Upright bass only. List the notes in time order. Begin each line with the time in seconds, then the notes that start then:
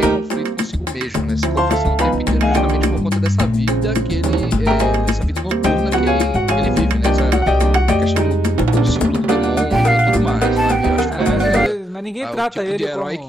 0.03 D#2
0.73 D#2
1.15 D2
1.85 C#2
2.12 C#2
2.27 C2
2.96 G2
3.39 A#1
4.10 D#2
4.38 A#1
4.52 G#1
5.22 D#2
5.64 C#2
6.34 G#1
6.63 A#1
6.76 C2
7.46 C2
7.88 F2
8.59 A#1
8.87 D2
9.00 D#2
9.71 A#1
10.13 A1
10.84 D2
11.27 G1